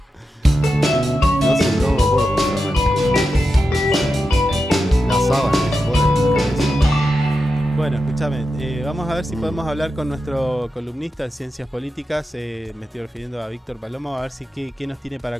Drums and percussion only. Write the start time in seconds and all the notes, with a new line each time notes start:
0.45 kick, closed hi-hat
0.64 closed hi-hat
0.83 snare, closed hi-hat
1.03 closed hi-hat
1.22 kick, closed hi-hat
1.41 closed hi-hat
1.60 snare, closed hi-hat
1.71 snare
1.80 kick, closed hi-hat
1.90 kick
1.99 kick, closed hi-hat
2.18 closed hi-hat
2.37 snare, closed hi-hat
2.57 closed hi-hat
2.76 kick, closed hi-hat
2.86 kick
2.96 snare, closed hi-hat
3.16 snare, closed hi-hat
3.35 kick, open hi-hat
3.54 kick, closed hi-hat
3.75 snare, closed hi-hat
3.94 snare, closed hi-hat
4.14 closed hi-hat
4.32 kick, closed hi-hat
4.53 closed hi-hat
4.71 snare, closed hi-hat
4.91 kick, closed hi-hat
5.12 closed hi-hat
5.33 snare, closed hi-hat
5.53 snare, closed hi-hat
5.74 closed hi-hat
5.95 kick, closed hi-hat
6.05 kick
6.16 closed hi-hat
6.38 snare
6.60 snare
6.82 kick, crash